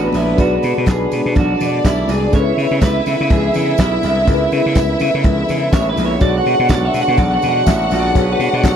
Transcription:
Already playing: french horn section D3 G#3 B3 D4, string section B3 B4, tine electric piano D4 F#4 G#4 C#5, clean electric guitar F#4
0.13 slap bass A#1, clean electric guitar E4, open hi-hat, tambourine, high conga
0.36 slap bass B1, tine electric piano D4 F#4 G#4 D5, clean electric guitar F#4, kick, closed hi-hat, tambourine
0.63 slap bass B2, open hi-hat, tambourine, muted conga
0.78 slap bass B2
0.86 slap bass B1, clean electric guitar G#4, kick, snare, clap, closed hi-hat, tambourine, high conga
1.11 slap bass B2, open hi-hat, tambourine, muted conga
1.26 slap bass B2
1.35 slap bass B1, string section D4 D5, clean electric guitar F#4, kick, closed hi-hat, tambourine, muted conga, low conga
1.60 slap bass B2, open hi-hat, tambourine, low conga
1.85 slap bass B1, clean electric guitar E4, kick, snare, clap, closed hi-hat, tambourine, high conga
2.08 slap bass C2, clean electric guitar G#4, open hi-hat, tambourine, high conga
2.31 slap bass C#2, french horn section G#3 E4, tine electric piano C#4 E4 G#4 A4, string section E4 E5, clean electric guitar C#5, kick, closed hi-hat, tambourine
2.40 tine electric piano B4
2.57 slap bass C#3, open hi-hat
2.71 slap bass C#3
2.81 slap bass C#2, clean electric guitar B4, kick, snare, clap, closed hi-hat, tambourine, high conga
3.06 slap bass C#3, open hi-hat, tambourine, muted conga
3.21 slap bass C#3
3.30 slap bass C#2, clean electric guitar G#4, kick, closed hi-hat, tambourine, muted conga, low conga
3.54 slap bass C#3, open hi-hat, tambourine, low conga
3.78 slap bass B1, clean electric guitar E4, kick, snare, clap, closed hi-hat, tambourine, high conga
4.03 slap bass C2, open hi-hat, tambourine, high conga
4.26 slap bass C#2, tine electric piano C#4 E4 G#4 A#4, kick, closed hi-hat, tambourine
4.34 tine electric piano B4
4.52 slap bass C#3, open hi-hat, tambourine
4.66 slap bass C#3
4.75 slap bass C#2, kick, snare, clap, closed hi-hat, tambourine, high conga
4.99 slap bass C#3, open hi-hat, tambourine, muted conga
5.14 slap bass C#3
5.24 slap bass C#2, kick, closed hi-hat, muted conga, low conga
5.48 slap bass C#3, open hi-hat, tambourine, low conga
5.73 slap bass A1, clean electric guitar C#5, kick, snare, clap, closed hi-hat, tambourine, high conga
5.89 clean electric guitar B4
5.96 slap bass A#1, open hi-hat, tambourine, high conga
6.05 clean electric guitar C#5
6.20 slap bass B1, tine electric piano D4 F#4 G#4 C#5, french horn section D4, string section F#4 F#5, clean electric guitar D5, kick, closed hi-hat, tambourine
6.38 clean electric guitar F#5
6.46 slap bass B2, open hi-hat, muted conga
6.54 clean electric guitar F#5
6.59 slap bass B2
6.69 slap bass B1, clean electric guitar D5, kick, snare, clap, closed hi-hat, tambourine, high conga
6.85 clean electric guitar E5
6.93 slap bass B2, open hi-hat, tambourine, muted conga
7.01 clean electric guitar F#5
7.08 slap bass B2
7.17 slap bass B1, clean electric guitar D5, kick, closed hi-hat, tambourine, muted conga, low conga
7.34 clean electric guitar F#5
7.42 slap bass B2, open hi-hat, tambourine, low conga
7.49 clean electric guitar F#5
7.66 slap bass A1, clean electric guitar E5, kick, snare, clap, closed hi-hat, tambourine, high conga
7.91 slap bass A#1, open hi-hat, tambourine, high conga
7.99 clean electric guitar D5
8.13 slap bass B1, tine electric piano D4 F#4 G#4 C#5, clean electric guitar B4, kick, closed hi-hat, tambourine
8.32 clean electric guitar B4
8.39 slap bass B2, open hi-hat, tambourine, muted conga
8.48 clean electric guitar D5
8.53 slap bass B2
8.63 slap bass B1, kick, snare, clap, closed hi-hat, tambourine, high conga

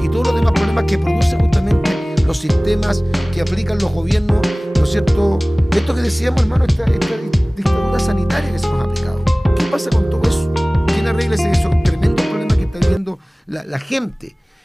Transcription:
Already playing: fingered electric bass D#2, tine electric piano D#3 D#4 F4 G4 A#4
0.25 clean electric guitar A#4, closed hi-hat
0.42 kick
0.55 clean electric guitar G4, snare, closed hi-hat
0.89 closed hi-hat
1.07 clean electric guitar F4
1.21 kick, closed hi-hat
1.40 kick
1.53 fingered electric bass C2, kick, closed hi-hat
1.71 tine electric piano D#3 D#4 F4 G4 A#4, kick
1.84 clean electric guitar D#4, snare, closed hi-hat
2.17 fingered electric bass A#1, kick, closed hi-hat
2.48 fingered electric bass F1, tine electric piano F3 F4 G4 G#4 C5, kick, closed hi-hat
2.83 closed hi-hat
3.14 snare, closed hi-hat
3.47 closed hi-hat
3.80 closed hi-hat
4.11 kick, closed hi-hat
4.29 fingered electric bass G#1, tine electric piano F3 F4 G4 G#4 C5, kick
4.43 snare, closed hi-hat
4.75 fingered electric bass D2, tine electric piano F3 F4 G4 G#4 C5, kick, closed hi-hat
5.07 fingered electric bass D#2, tine electric piano D#3 D#4 F4 G4 A#4, kick, closed hi-hat
5.41 closed hi-hat
5.58 kick
5.72 snare, closed hi-hat
6.05 open hi-hat
6.37 kick, closed hi-hat
6.56 kick
6.69 fingered electric bass C2, kick, closed hi-hat
6.87 tine electric piano D#3 D#4 F4 G4 A#4, kick
7.02 snare, closed hi-hat
7.33 fingered electric bass A#1, kick, closed hi-hat
7.65 fingered electric bass F1, tine electric piano F3 G#3 F4 C5 G5, clean electric guitar G4, kick, closed hi-hat
7.99 closed hi-hat
8.30 snare, closed hi-hat
8.63 clean electric guitar G#4, closed hi-hat
8.96 closed hi-hat
9.27 clean electric guitar C5, kick, closed hi-hat
9.45 fingered electric bass G#1, tine electric piano F3 F4 G4 G#4 C5, kick
9.60 snare, closed hi-hat
9.91 fingered electric bass D2, tine electric piano F3 F4 G4 G#4 C5, kick, closed hi-hat
10.23 fingered electric bass D#2, tine electric piano D#3 D#4 F4 G4 A#4, kick, closed hi-hat
10.56 clean electric guitar A#4, closed hi-hat
10.75 kick
10.88 clean electric guitar G4, snare, closed hi-hat
11.21 closed hi-hat
11.39 clean electric guitar F4
11.53 kick, closed hi-hat
11.72 kick
11.85 fingered electric bass C2, kick, closed hi-hat
12.03 tine electric piano D#3 D#4 F4 G4 A#4, kick
12.18 clean electric guitar D#4, snare, closed hi-hat
12.50 fingered electric bass A#1, kick, closed hi-hat
12.82 fingered electric bass F2, tine electric piano F3 F4 G4 G#4 C5, kick, closed hi-hat

